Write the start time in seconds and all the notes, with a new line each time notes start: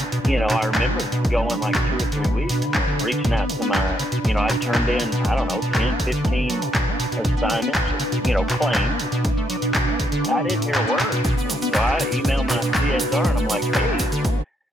Already playing: D4 B4
0.03 B5
0.12 B2, closed hi-hat
0.25 B2, kick, closed hi-hat
0.37 A3
0.50 B2, clap, open hi-hat
0.62 B2, closed hi-hat
0.75 B2, kick, clap, closed hi-hat
0.87 B3
1.00 A2, open hi-hat
1.12 B2, closed hi-hat
1.25 B3, kick, closed hi-hat
1.37 A3
1.50 F#3, open hi-hat
1.62 B2, closed hi-hat
1.75 B2, kick, clap, closed hi-hat
1.87 B3
2.00 A2, kick, open hi-hat
2.12 D3, closed hi-hat
2.24 B3, kick, closed hi-hat
2.37 B2
2.49 B2, open hi-hat
2.62 D3, closed hi-hat
2.74 B2, kick, clap, closed hi-hat
2.87 D3
2.99 B2, open hi-hat
3.12 D3, closed hi-hat
3.24 B2, kick, closed hi-hat
3.37 B3
3.49 B2, open hi-hat
3.62 B3, closed hi-hat
3.74 B2, kick, clap, closed hi-hat
3.87 B1
3.99 C#3 A5, open hi-hat
4.12 B2, closed hi-hat
4.25 B2, kick, closed hi-hat
4.37 A3
4.49 B2, clap, open hi-hat
4.62 B2, closed hi-hat
4.75 B2, kick, clap, closed hi-hat
4.87 B3
5.00 A2, open hi-hat
5.12 B2, closed hi-hat
5.25 B3, kick, closed hi-hat
5.37 A3
5.50 F#3, open hi-hat
5.62 B2, closed hi-hat
5.75 B2, kick, clap, closed hi-hat
5.87 B3
6.00 A2, kick, open hi-hat
6.12 D3, closed hi-hat
6.24 B3, kick, closed hi-hat
6.37 B2
6.49 F#3, open hi-hat
6.62 B2, closed hi-hat
6.74 B2, kick, clap, closed hi-hat
6.87 B3
6.99 B2, open hi-hat
7.12 B2, closed hi-hat
7.24 B2, kick, closed hi-hat
7.37 B3
7.49 B2, open hi-hat
7.62 B3, closed hi-hat
7.74 B2, kick, clap, closed hi-hat
7.87 B1
7.99 C#3 D6, open hi-hat
8.12 B2, closed hi-hat
8.25 B2, kick, closed hi-hat
8.37 A3
8.50 B2, clap, open hi-hat
8.62 B2, closed hi-hat
8.75 B2, kick, clap, closed hi-hat
8.87 B3
8.99 A2, open hi-hat
9.12 B2, closed hi-hat
9.25 B3, kick, closed hi-hat
9.37 A3
9.50 F#3, open hi-hat
9.62 B2, closed hi-hat
9.75 B2, kick, clap, closed hi-hat
9.87 B3
10.00 A2, kick, open hi-hat
10.12 D3, closed hi-hat
10.25 B3, closed hi-hat
10.37 B2
10.50 A2, open hi-hat
10.62 B2, closed hi-hat
10.75 A2, clap, closed hi-hat
10.87 B3
11.00 B2, clap, open hi-hat
11.12 B2, closed hi-hat
11.25 B2 A3 D4 F#4 B4, kick, closed hi-hat, shaker
11.37 B3, shaker
11.50 B2, open hi-hat, shaker
11.62 B3, closed hi-hat, shaker
11.74 B2, kick, clap, closed hi-hat, shaker
11.87 B1
12.00 C#3 A5, open hi-hat, shaker
12.12 B2, closed hi-hat, shaker
12.25 B2, kick, closed hi-hat, shaker
12.37 A3
12.50 B2, clap, open hi-hat, shaker
12.62 B2, closed hi-hat, shaker
12.74 B2, kick, clap, closed hi-hat, shaker
12.87 B3
13.00 A2, open hi-hat, shaker
13.12 B2, closed hi-hat, shaker
13.25 B3, kick, closed hi-hat, shaker
13.37 A3, shaker
13.50 F#3, open hi-hat, shaker
13.62 B2, closed hi-hat, shaker
13.75 B2, kick, clap, closed hi-hat, shaker
13.87 B3
13.99 A2, kick, open hi-hat, shaker
14.12 D3, closed hi-hat, shaker
14.25 B3, kick, closed hi-hat, shaker
14.37 B2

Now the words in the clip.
You know, I remember going like two or three weeks and reaching out to my, you know, I'd turned in, I don't know, 10, 15 assignments or, you know, claims. I didn't hear a word. And so I emailed my CSR and I'm like, hey,